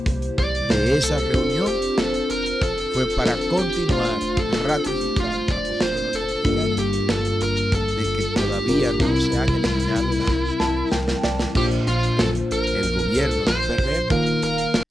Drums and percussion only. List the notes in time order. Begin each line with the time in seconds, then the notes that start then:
0.06 kick, closed hi-hat
0.22 closed hi-hat
0.38 kick, closed hi-hat
0.55 closed hi-hat
0.70 snare
0.86 closed hi-hat
1.02 closed hi-hat
1.18 closed hi-hat
1.34 kick, closed hi-hat
1.50 closed hi-hat
1.66 closed hi-hat
1.82 closed hi-hat
1.98 snare
2.14 closed hi-hat
2.30 closed hi-hat
2.46 closed hi-hat
2.61 kick, closed hi-hat
2.78 closed hi-hat
2.94 closed hi-hat
3.10 closed hi-hat
3.26 snare
3.41 closed hi-hat
3.57 closed hi-hat
3.73 closed hi-hat
3.89 kick, closed hi-hat
4.05 closed hi-hat
4.21 closed hi-hat
4.37 kick, closed hi-hat
4.53 snare
4.69 closed hi-hat
4.85 closed hi-hat
5.01 closed hi-hat
5.17 kick, closed hi-hat
5.33 closed hi-hat
5.48 kick, closed hi-hat
5.65 closed hi-hat
5.81 snare
5.97 closed hi-hat
6.13 closed hi-hat
6.28 closed hi-hat
6.45 kick, closed hi-hat
6.61 closed hi-hat
6.77 closed hi-hat
6.93 closed hi-hat
7.09 snare
7.25 closed hi-hat
7.41 closed hi-hat
7.57 closed hi-hat
7.72 kick, closed hi-hat
7.88 closed hi-hat
8.04 closed hi-hat
8.20 closed hi-hat
8.36 snare
8.52 closed hi-hat
8.68 closed hi-hat
8.84 closed hi-hat
9.00 kick, closed hi-hat
9.16 closed hi-hat
9.32 closed hi-hat
9.48 kick, closed hi-hat
9.64 snare
9.80 closed hi-hat
9.96 closed hi-hat
10.12 closed hi-hat
10.27 kick, snare
10.60 snare
10.92 snare
11.08 snare
11.23 snare
11.39 snare
11.55 kick, crash
11.71 closed hi-hat
11.87 closed hi-hat
12.03 closed hi-hat
12.19 snare
12.35 closed hi-hat
12.51 closed hi-hat
12.67 closed hi-hat
12.83 closed hi-hat
12.99 closed hi-hat
13.14 closed hi-hat
13.31 closed hi-hat
13.47 snare
13.62 closed hi-hat
13.78 kick, open hi-hat
13.94 closed hi-hat
14.10 kick, closed hi-hat
14.26 closed hi-hat
14.42 closed hi-hat
14.58 closed hi-hat
14.74 snare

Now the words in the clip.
de esa reunión fue para continuar ratificando la posición norteamericana de que todavía no se han eliminado las razones en el gobierno del PRM